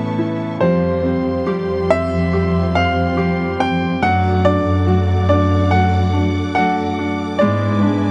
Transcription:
0.00 0.13 A2 medium
0.00 0.61 A2 medium
0.00 0.61 E3 medium
0.00 0.63 A3 soft
0.00 0.61 B3 medium
0.00 0.61 C#4 medium
0.00 0.18 E4 soft
0.00 0.62 E4 medium
0.00 0.57 B4 medium
0.00 0.57 E5 medium
0.00 0.58 A5 medium
0.00 0.58 C#6 medium
0.18 0.60 E4 soft
0.61 1.21 F2 medium
0.61 3.99 F3 medium
0.61 1.04 F3 medium
0.61 1.04 G3 medium
0.61 1.03 C4 medium
0.61 4.00 F4 medium
0.61 4.00 G4 medium
0.61 1.02 G4 medium
0.61 1.94 C5 medium
0.61 4.00 C5 medium
0.61 4.00 C6 medium
1.03 1.45 G3 soft
1.03 1.89 C4 soft
1.03 1.46 C4 soft
1.03 1.46 G4 soft
1.25 3.99 F2 medium
1.46 1.89 F3 medium
1.46 1.90 G3 medium
1.46 1.90 C4 medium
1.46 2.32 G4 medium
1.46 1.89 G4 medium
1.90 2.32 G3 soft
1.90 2.33 C4 soft
1.90 2.74 C4 soft
1.90 2.33 G4 soft
1.90 2.78 E5 loud
2.33 2.76 F3 soft
2.33 2.76 G3 medium
2.33 2.75 C4 medium
2.33 3.16 G4 soft
2.33 2.74 G4 soft
2.75 3.17 G3 soft
2.75 3.58 C4 soft
2.75 3.17 C4 soft
2.75 3.18 G4 soft
2.75 3.63 F5 medium
3.17 4.02 F3 medium
3.17 4.03 G3 medium
3.17 4.03 C4 medium
3.17 4.00 G4 medium
3.17 4.04 G4 medium
3.59 4.01 C4 soft
3.59 4.04 G5 medium
4.02 4.62 F#2 medium
4.02 4.45 F#3 medium
4.02 7.38 F#3 medium
4.02 4.45 A3 medium
4.02 4.44 D4 medium
4.02 4.43 F#4 medium
4.02 7.38 A4 medium
4.02 7.39 D5 medium
4.02 4.42 F#5 loud
4.02 7.39 F#5 medium
4.02 8.11 D6 medium
4.45 4.87 A3 soft
4.45 5.27 D4 soft
4.45 4.87 D4 soft
4.45 4.87 F#4 soft
4.45 5.27 D5 loud
4.67 6.96 F#2 loud
4.87 5.30 F#3 medium
4.87 5.30 A3 medium
4.87 5.29 D4 medium
4.87 6.53 F#4 medium
4.87 5.28 F#4 medium
5.29 5.71 A3 soft
5.29 6.11 D4 soft
5.29 5.72 D4 soft
5.29 5.72 F#4 soft
5.29 5.69 D5 medium
5.71 6.14 F#3 soft
5.71 6.15 A3 soft
5.71 6.14 D4 medium
5.71 6.13 F#4 medium
5.71 6.54 A4 soft
5.71 6.53 F#5 medium
6.13 6.56 A3 soft
6.13 6.97 D4 soft
6.13 6.57 D4 soft
6.13 6.57 F#4 soft
6.55 7.40 F#3 medium
6.55 7.41 A3 medium
6.55 7.41 D4 medium
6.55 7.42 F#4 medium
6.55 7.39 A4 medium
6.55 7.16 F#5 medium
6.99 7.40 D4 soft
7.39 8.02 G#2 loud
7.39 8.11 G#3 medium
7.39 7.84 G#3 medium
7.39 7.84 B3 medium
7.39 7.83 D4 medium
7.39 7.82 E4 medium
7.39 8.11 B4 medium
7.39 8.11 D5 medium
7.39 8.11 E5 medium
7.39 8.11 G#5 medium
7.82 8.11 B3 soft
7.82 8.11 D4 soft
7.82 8.11 E4 soft
8.05 8.11 G#2 medium

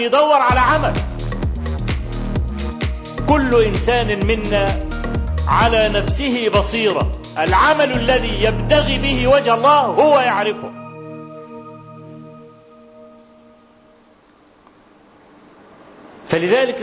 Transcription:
0.49 0.94 D#1 loud
0.49 7.90 A#2 medium
0.49 7.90 D#3 medium
0.49 6.08 A#3 medium
0.49 7.90 D#4 medium
0.49 kick loud
0.49 closed hi-hat medium
0.58 6.08 A#4 medium
0.62 closed hi-hat soft
0.73 clap soft
0.73 open hi-hat loud
0.73 ride medium
0.85 4.01 D#5 medium
0.85 closed hi-hat medium
0.91 6.08 D#6 medium
0.96 1.30 D#1 loud
0.96 kick loud
0.96 clap loud
0.96 closed hi-hat medium
1.09 closed hi-hat soft
1.19 open hi-hat loud
1.19 ride medium
1.32 1.53 D#1 loud
1.32 cross-stick medium
1.32 closed hi-hat medium
1.43 kick loud
1.43 closed hi-hat medium
1.55 1.76 D#2 loud
1.55 closed hi-hat soft
1.66 cross-stick medium
1.66 open hi-hat loud
1.66 ride medium
1.79 2.00 D#1 loud
1.79 closed hi-hat medium
1.89 kick loud
1.89 clap loud
1.89 closed hi-hat medium
2.02 2.46 D#1 loud
2.12 open hi-hat loud
2.12 ride medium
2.25 closed hi-hat medium
2.35 kick loud
2.35 closed hi-hat medium
2.48 2.69 C#2 loud
2.48 closed hi-hat soft
2.59 clap soft
2.59 open hi-hat loud
2.59 ride medium
2.71 closed hi-hat medium
2.82 kick loud
2.82 clap loud
2.82 closed hi-hat medium
2.95 closed hi-hat soft
3.05 open hi-hat loud
3.05 ride medium
3.18 3.39 D#1 loud
3.18 cross-stick medium
3.18 closed hi-hat medium
3.28 kick loud
3.28 closed hi-hat medium
3.41 3.73 D#1 loud
3.41 closed hi-hat soft
3.52 open hi-hat loud
3.52 ride medium
3.64 closed hi-hat medium
3.75 4.09 D#1 loud
3.75 kick loud
3.75 clap loud
3.75 closed hi-hat medium
3.87 6.08 C#5 medium
3.87 cross-stick medium
3.98 open hi-hat loud
3.98 ride medium
4.11 closed hi-hat medium
4.21 4.66 D#1 medium
4.21 kick loud
4.21 closed hi-hat medium
4.34 closed hi-hat soft
4.45 4.89 D#4 loud
4.45 clap soft
4.45 open hi-hat loud
4.45 ride medium
4.57 closed hi-hat medium
4.68 5.02 D#1 loud
4.68 kick loud
4.68 clap loud
4.68 closed hi-hat medium
4.81 closed hi-hat soft
4.91 5.02 A#3 loud
4.91 5.02 D#4 medium
4.91 4.99 D#4 medium
4.91 5.02 A#4 loud
4.91 open hi-hat loud
4.91 ride medium
5.04 5.25 D#1 medium
5.04 5.25 A#3 loud
5.04 5.11 D#4 medium
5.04 5.25 D#4 medium
5.04 5.25 A#4 loud
5.04 cross-stick medium
5.04 closed hi-hat medium
5.14 kick loud
5.14 closed hi-hat medium
5.27 5.48 D#2 loud
5.27 closed hi-hat soft
5.38 cross-stick medium
5.38 open hi-hat loud
5.38 ride medium
5.50 5.72 D#1 loud
5.50 closed hi-hat medium
5.61 6.08 D#4 medium
5.61 kick loud
5.61 clap loud
5.61 closed hi-hat medium
5.74 6.06 D#1 loud
5.84 open hi-hat loud
5.84 ride medium
5.97 closed hi-hat medium
6.07 kick loud
6.07 closed hi-hat medium
6.20 closed hi-hat soft
6.31 clap soft
6.31 open hi-hat loud
6.31 ride medium
6.43 closed hi-hat soft
6.54 kick loud
6.54 clap loud
6.54 closed hi-hat medium
6.67 closed hi-hat soft
6.77 open hi-hat loud
6.77 ride medium
6.90 cross-stick medium
6.90 closed hi-hat medium
7.01 kick loud
7.01 closed hi-hat medium
7.13 closed hi-hat soft
7.24 open hi-hat loud
7.24 ride medium
7.37 closed hi-hat medium
7.47 kick loud
7.47 clap loud
7.47 closed hi-hat medium
7.60 cross-stick medium
7.60 closed hi-hat soft
7.70 open hi-hat loud
7.70 ride medium
7.83 closed hi-hat medium
7.94 9.29 D#1 loud
7.94 12.19 A#2 medium
7.94 12.19 D#3 medium
7.94 12.19 A#3 medium
7.94 12.19 D#4 medium
7.94 12.19 A#4 medium
7.94 snare loud
8.01 12.26 A#4 medium
8.09 12.34 D#5 medium
8.15 12.40 D#6 medium

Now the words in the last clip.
يدور على عمل. كل إنسان منا على نفسه بصيرة. العمل الذي يبتغي به وجه الله هو يعرفه. فلذلك